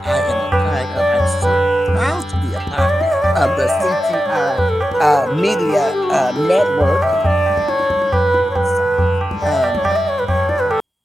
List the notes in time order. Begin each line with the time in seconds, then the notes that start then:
Already playing: G2 D3 G3
0.05 D5, tabla tin, tabla ge
0.16 D3
0.28 C#5, tabla tin, tabla ge
0.52 B4, tabla na, tabla ge
0.63 G3
0.96 D5, tabla tin, tabla ge
1.12 G3
1.19 C#5, tabla tin, tabla ge
1.42 D3 B4, tabla tin, tabla ge
1.88 G3, tabla tin, tabla ge
2.11 tabla na
2.33 G3, tabla tin, tabla ge
2.56 tabla na
2.67 tabla ke
2.77 C#5, tabla na, tabla ge
2.84 G2
2.89 D5
3.01 E5, tabla te
3.13 C#5
3.22 D5, tabla na, tabla ge
3.31 D3 E5
3.44 C#5, tabla te
3.57 D5, tabla ge
3.69 E5, tabla na
3.78 G3 C#5
3.91 D5, tabla na
4.02 E5
4.13 D5, tabla na
4.25 G3 C#5
4.36 B4, tabla na
4.48 C#5
4.58 B4, tabla tin, tabla ge
4.69 G2 A4
4.81 C#5, tabla na
4.91 B4, tabla ke
5.02 A4, tabla tin
5.15 C#5
5.19 D3
5.27 B4
5.36 A4
5.47 B4, tabla tin
5.59 A4
5.65 G3
5.69 G4, tabla na
5.82 A4
5.92 G4, tabla tin
6.03 F#4
6.12 G3, tabla na
6.36 A4, tabla te
6.58 G2 B4, tabla te
6.81 C#5, tabla tin, tabla ge
7.02 D3 E5, tabla na
7.13 tabla ke
7.20 E5
7.24 D5, tabla tin, tabla ge
7.46 G3, tabla na
7.57 tabla ke
7.68 C#5, tabla te
7.80 tabla te
7.90 tabla ke
7.96 G3
8.02 tabla te
8.12 B4, tabla na, tabla ge
8.34 tabla te
8.40 G2
8.50 C#5
8.55 B4, tabla tin, tabla ge
8.85 D3
8.98 tabla tin, tabla ge
9.21 tabla na
9.31 G3, tabla ke
9.41 D5, tabla tin, tabla ge
9.52 E5
9.63 D5, tabla na
9.75 G3 C#5, tabla ke
9.85 D5, tabla na, tabla ge
9.96 E5
10.08 C#5
10.19 G2 B4
10.27 C#5, tabla na, tabla ge
10.49 D5, tabla te
10.59 B4
10.65 D3
10.71 A4, tabla na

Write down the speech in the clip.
I am a part of. I'm so proud to be a part of the CTR uh, Media uh, Network. Sorry. Um,